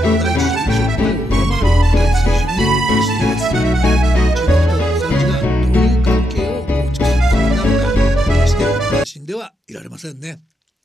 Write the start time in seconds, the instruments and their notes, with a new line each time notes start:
Already playing: upright bass E2
0.03 steel-string acoustic guitar C#3 E3 A3 C#4 G4, accordion E5
0.24 accordion G5
0.35 steel-string acoustic guitar C#3 E3 A3 C#4 G4, accordion F#5
0.56 accordion A5
0.66 upright bass A1, steel-string acoustic guitar C#3 E3 A3 C#4 G4, accordion G5
0.88 accordion E5
0.97 upright bass G1, steel-string acoustic guitar C#3 E3 A3 C#4 G4
1.29 upright bass F#1, steel-string acoustic guitar C#3 E3 A3 C#4 G4, accordion C#6
1.50 accordion C6
1.61 upright bass E1, steel-string acoustic guitar E3 B3 D4 G#4, accordion B5
1.81 accordion A5
1.93 steel-string acoustic guitar E3 B3 D4 G#4, accordion G#5
2.14 accordion F#5
2.25 steel-string acoustic guitar E3 B3 D4 G#4, accordion G#5
2.47 accordion A5
2.57 upright bass F#1, steel-string acoustic guitar C#3 E3 A3 C#4 F#4, accordion B5
2.88 upright bass G#1, steel-string acoustic guitar C#3 E3 A3 C#4 F#4
3.08 accordion A5
3.19 upright bass A1, steel-string acoustic guitar C#3 E3 A3 C#4 F#4, accordion G#5
3.40 accordion E5
3.51 upright bass B1, steel-string acoustic guitar B2 F#3 A3 D#4 F#4, accordion F#5
3.63 accordion E5
3.73 accordion F#5
3.83 steel-string acoustic guitar B2 F#3 A3 D#4 F#4, accordion G#5
4.03 accordion E5
4.15 steel-string acoustic guitar B2 F#3 A3 D#4 F#4, accordion D#5
4.34 accordion B4
4.47 upright bass E2, steel-string acoustic guitar E3 B3 D4 G#4, accordion C#5
4.67 accordion A4
4.79 steel-string acoustic guitar E3 B3 D4 G#4, accordion G#4
5.00 accordion B4
5.09 upright bass C#2, steel-string acoustic guitar C#3 G#3 B3 F4 G#4
5.13 accordion C#5
5.41 upright bass B1, steel-string acoustic guitar B2 F#3 A3 D#4 F#4
5.74 steel-string acoustic guitar B2 F#3 A3 D#4 F#4
6.06 steel-string acoustic guitar B2 F#3 A3 D#4 F#4
6.36 upright bass E2, steel-string acoustic guitar E3 B3 D4 G#4
6.67 upright bass C#2, steel-string acoustic guitar E3 B3 D4 G#4
6.99 upright bass B1, steel-string acoustic guitar E3 B3 D4 G#4, accordion G#5
7.20 accordion F5
7.31 upright bass A1, steel-string acoustic guitar C#3 E3 A3 C#4 G4, accordion E5
7.51 accordion D5
7.63 upright bass G1, steel-string acoustic guitar C#3 E3 A3 C#4 G4, accordion C#5
7.82 accordion B4
7.94 upright bass F#1, steel-string acoustic guitar C#3 E3 A3 C#4 G4, accordion C#5
8.16 accordion D5
8.26 upright bass E1, steel-string acoustic guitar E3 B3 D4 G#4, accordion E5
8.49 accordion G#4
8.58 upright bass G#1, steel-string acoustic guitar E3 B3 D4 G#4, accordion B4
8.79 accordion D5
8.90 upright bass A1, steel-string acoustic guitar E3 B3 D4 G#4, accordion C#5